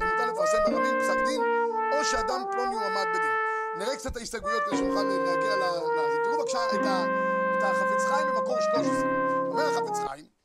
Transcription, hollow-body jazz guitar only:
Already playing: F3 C4 D#4 A4
0.67 A#3
0.71 D4
0.77 C5
4.72 D#3 C#4 F#4 A#4
6.72 G#2
6.76 F#3 C4
6.83 D#4
8.76 C#3
8.80 F3 C4
8.86 D#4

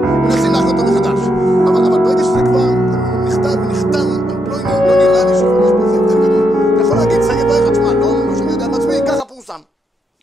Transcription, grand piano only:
0.03 C#2
0.23 A#3
0.42 F#3
0.62 C#3
0.83 A#3
1.01 G3
1.21 A#3
1.41 F#3
1.59 E4
1.77 A#3
1.95 E4
2.15 A#3
2.34 B1
2.55 A3
2.73 F#3
2.93 F#2
3.13 A3
3.33 G#3
3.51 A3
3.70 F#3
3.88 D4
4.09 A3
4.27 D4
4.46 A3
4.65 A1
4.84 F#4
5.03 A3
5.20 F#3
5.40 A3
5.58 G#3
5.78 A3
5.96 F#3
6.16 C#4
6.35 A3
6.54 C#4
6.73 A3
6.92 A#1
7.10 G4
7.30 C#4
7.49 G3
7.68 C#4
7.87 C4
8.08 C#4
8.27 G3
8.46 D#4
8.66 C#4
8.87 D#4
9.07 C#4

